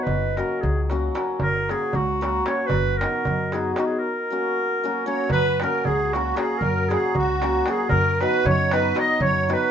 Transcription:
Already playing: F#3
0.03 F#1 B4, darbuka dum
0.21 darbuka tek
0.36 F#3 A#3 C#4 F#4 A#4, darbuka tek
0.50 darbuka tek
0.61 C#2 G#4, darbuka dum
0.77 darbuka tek
0.83 G#4
0.90 F#3 A#3 C#4 F#4, darbuka tek
1.15 F#3 A#3 C#4 F#4, darbuka tek
1.39 F#1 A#4, darbuka dum
1.55 darbuka tek
1.69 F#3 A#3 C#4 F#4 G#4, darbuka tek
1.82 darbuka tek
1.93 C#2 F#4, darbuka dum
2.09 darbuka tek
2.21 F#3 A#3 C#4 F#4, darbuka tek
2.45 F#3 A#3 C#4 F#4 C#5, darbuka tek
2.67 B4, darbuka dum
2.71 F#1
2.87 darbuka tek
2.97 A#4
3.01 F#3 B3 D#4 F#4, darbuka tek
3.13 darbuka tek
3.25 F#2, darbuka dum
3.39 darbuka tek
3.52 F#3 B3 D#4 F#4 G#4, darbuka tek
3.74 F#3 G#4, darbuka tek
3.78 B3 D#4 F#4
3.86 G#4
3.99 A#4
4.30 F#3 A#3 C#4 F#4
4.84 F#3 A#3 C#4 F#4
5.06 F#3 A#3 C#4 F#4 C#5
5.30 F#2 B4, darbuka dum
5.46 darbuka tek
5.60 F#3 A#3 C#4 F#4 A#4, darbuka tek
5.72 darbuka tek
5.85 C#2 G#4, darbuka dum
5.99 darbuka tek
6.13 F#3 A#3 C#4 F#4, darbuka tek
6.36 F#3 A#3 C#4 F#4 G#4, darbuka tek
6.58 F#2 A#4
6.62 darbuka dum
6.76 darbuka tek
6.89 F#3 A#3 C#4 F#4 G#4, darbuka tek
7.05 darbuka tek
7.15 C#2 F#4, darbuka dum
7.29 darbuka tek
7.42 F#3 A#3 C#4 F#4, darbuka tek
7.66 F#3 A#3 C#4 F#4 G#4, darbuka tek
7.70 G#4
7.89 F#2 A#4, darbuka dum
7.94 A#4
8.05 darbuka tek
8.20 F#3 B3 D#4 F#4 B4, darbuka tek
8.25 B4
8.33 darbuka tek
8.45 F#2 C#5, darbuka dum
8.71 F#3 B3 D#4 F#4 B4, darbuka tek
8.77 B4
8.95 F#3 B3 D#4 F#4, darbuka tek
8.99 D#5
9.20 F#2 C#5, darbuka dum
9.25 C#5
9.48 F#3 B3 D#4 F#4 B4, darbuka tek
9.54 B4

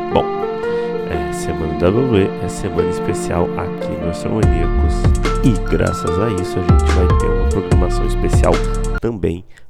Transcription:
Already playing: D3 F3 A3 F4
0.11 G4
0.42 A4
0.63 A#4
0.73 A#4
0.93 A4
1.14 F4
1.96 A4
2.78 A4
3.09 F4
3.40 A4
3.81 C5
4.02 D5
4.43 D1 F4, kick, closed hi-hat
4.63 D6
4.74 D2
4.89 D1
5.04 D1, kick
5.15 closed hi-hat
5.25 A4 E6, snare, clap, closed hi-hat
5.35 closed hi-hat
5.46 closed hi-hat
5.55 C1, closed hi-hat
5.66 D1 F6
5.87 E6, closed hi-hat
6.07 A4 D6, closed hi-hat
6.38 F4, closed hi-hat
6.69 D2 G4 E6, kick
6.79 closed hi-hat
6.89 D6, snare, clap, closed hi-hat
6.99 A4
7.10 D1 C6, kick, cross-stick
7.20 A#4, closed hi-hat
7.30 A#4
7.41 D2
7.51 A4, closed hi-hat
7.71 D1 D3 F3 A3 F4, kick, closed hi-hat
7.92 D6
8.33 D1, kick
8.44 closed hi-hat
8.54 A4 E6, snare, clap, closed hi-hat
8.64 closed hi-hat
8.74 closed hi-hat
8.84 closed hi-hat
8.95 F6

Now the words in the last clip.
Bom, é semana WWE, é semana especial aqui no Astromaníacos e graças a isso a gente vai ter uma programação especial também